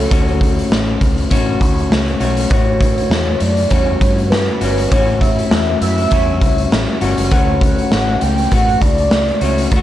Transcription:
0.00 0.10 A3 soft
0.00 0.11 C#4 soft
0.00 0.11 F#4 soft
0.00 0.72 A4 medium
0.11 0.59 D2 medium
0.11 1.30 A3 medium
0.11 1.31 C#4 medium
0.11 1.32 F#4 medium
0.11 kick loud
0.11 closed hi-hat medium
0.28 closed hi-hat soft
0.41 kick medium
0.41 closed hi-hat medium
0.59 closed hi-hat soft
0.71 0.95 A1 medium
0.71 snare loud
1.01 1.25 C#2 medium
1.01 kick medium
1.01 closed hi-hat medium
1.17 closed hi-hat soft
1.30 1.55 A1 loud
1.30 2.22 A3 medium
1.30 2.21 C#4 medium
1.30 2.20 F#4 medium
1.30 kick medium
1.30 closed hi-hat medium
1.61 1.85 D2 medium
1.61 kick medium
1.61 closed hi-hat medium
1.78 closed hi-hat soft
1.90 2.15 C#2 medium
1.90 snare medium
2.08 closed hi-hat soft
2.20 2.45 B1 medium
2.20 2.52 A3 soft
2.20 2.51 C#4 soft
2.20 2.51 F#4 soft
2.20 closed hi-hat medium
2.37 closed hi-hat medium
2.50 2.99 A1 medium
2.50 3.70 A2 medium
2.50 3.73 F#4 medium
2.50 3.43 C#5 medium
2.50 kick loud
2.50 closed hi-hat medium
2.81 kick medium
2.81 closed hi-hat medium
2.98 closed hi-hat soft
3.10 3.35 E2 medium
3.10 snare medium
3.40 3.65 F#2 medium
3.40 3.71 D5 medium
3.40 closed hi-hat medium
3.57 closed hi-hat soft
3.70 3.95 E2 medium
3.70 4.62 A2 medium
3.70 4.62 G3 medium
3.70 4.62 C#4 medium
3.70 4.31 C#5 medium
3.70 kick medium
3.70 closed hi-hat medium
3.74 4.61 F#4 medium
4.01 4.49 G2 medium
4.01 kick medium
4.01 closed hi-hat medium
4.18 closed hi-hat soft
4.30 4.90 B4 medium
4.30 snare medium
4.61 4.85 G1 medium
4.61 4.93 G3 soft
4.61 4.92 C#4 soft
4.61 4.91 F#4 soft
4.61 closed hi-hat medium
4.78 closed hi-hat soft
4.91 5.40 A1 medium
4.91 6.10 A2 medium
4.91 6.12 C#4 medium
4.91 5.19 C#5 medium
4.91 kick loud
4.91 closed hi-hat medium
4.95 6.13 F#4 medium
5.08 closed hi-hat soft
5.21 5.77 E5 loud
5.21 kick medium
5.21 closed hi-hat medium
5.39 closed hi-hat soft
5.51 5.75 E2 medium
5.51 snare loud
5.81 6.05 F#2 medium
5.81 6.98 E5 loud
5.81 closed hi-hat medium
5.98 closed hi-hat soft
6.11 6.43 E2 medium
6.11 7.02 A2 medium
6.11 7.02 G3 medium
6.11 7.02 C#4 medium
6.11 7.01 F#4 medium
6.11 kick medium
6.11 closed hi-hat medium
6.41 6.66 C#2 medium
6.41 kick medium
6.41 closed hi-hat medium
6.58 closed hi-hat soft
6.72 6.85 A1 medium
6.72 snare medium
7.01 7.15 G1 medium
7.01 7.31 G3 soft
7.01 7.32 C#4 soft
7.01 7.32 F#4 medium
7.01 closed hi-hat medium
7.18 7.29 F#1 medium
7.18 closed hi-hat medium
7.31 7.80 D2 medium
7.31 8.52 A3 medium
7.31 9.43 C#4 medium
7.31 8.24 F#5 loud
7.31 kick medium
7.31 closed hi-hat medium
7.61 kick medium
7.61 closed hi-hat medium
7.78 closed hi-hat soft
7.92 8.16 A1 medium
7.92 snare loud
8.21 8.46 C#2 medium
8.21 8.55 G5 loud
8.21 closed hi-hat medium
8.38 closed hi-hat soft
8.51 8.76 A1 medium
8.51 9.43 A3 medium
8.51 9.41 F#4 medium
8.51 8.83 F#5 medium
8.51 kick medium
8.51 closed hi-hat medium
8.69 closed hi-hat soft
8.81 9.30 C#2 medium
8.81 9.43 D5 loud
8.81 kick medium
8.81 closed hi-hat medium
8.98 closed hi-hat soft
9.11 snare loud
9.28 closed hi-hat soft
9.41 9.65 C#2 medium
9.41 9.73 A3 soft
9.41 9.73 C#4 soft
9.41 9.72 F#4 soft
9.41 9.74 C#5 medium
9.41 closed hi-hat medium
9.58 closed hi-hat soft
9.71 9.83 D2 medium
9.71 9.83 A3 medium
9.71 9.83 D5 loud
9.71 kick loud
9.71 closed hi-hat medium
9.76 9.83 F#4 medium

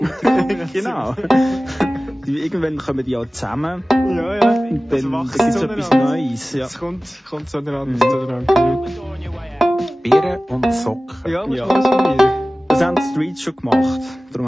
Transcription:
0.00 0.22 G4 medium
0.27 1.27 C4 medium
1.30 1.78 C4 medium
1.80 3.29 C#4 medium
3.90 4.36 C4 medium
4.42 5.38 A#3 medium
5.39 5.87 A#3 medium
5.91 7.45 C4 medium
8.01 8.45 C5 medium
8.49 8.56 G4 medium
8.56 9.58 F4 medium
9.61 9.94 F4 medium
9.94 10.09 C#4 medium
10.12 10.60 G4 medium
10.63 10.81 A#3 medium
10.81 10.93 B3 medium
10.93 11.63 C4 medium
11.70 11.74 C4 medium
11.75 11.82 C4 soft
11.85 11.91 C4 medium
11.92 11.98 C4 medium
11.99 12.04 C4 medium
12.05 12.11 C4 soft
12.19 12.67 G4 medium
12.70 12.94 C4 medium
12.97 13.70 C#4 medium
13.72 14.41 C4 medium

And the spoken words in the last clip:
eine gute Kombination. genau. Die, irgendwann kommen die ja zusammen. Ja, ja. Und dann, dann wächst gibt es etwas. Neues. Ja. Es kommt, kommt zueinander, mhm. zueinander gehört. Beeren und Socken. Ja, muss Ja. mal ausprobieren. Das haben die Streets schon gemacht. Darum